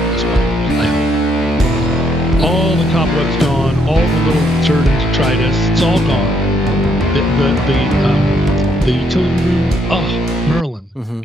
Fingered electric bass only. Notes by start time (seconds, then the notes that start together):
Already playing: A#1
0.69 D2
1.60 E1
3.06 A#1
3.40 E1
3.96 A1
4.30 E1
4.86 A1
6.10 G1
7.01 A#1
7.57 B1
7.91 G1
8.81 E1
9.71 A#1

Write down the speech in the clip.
The spiders. I hope mm-hmm. all the cobwebs gone, all the little dirt and detritus, it's all gone. The the the um the utility room, oh Merlin, mm-hmm.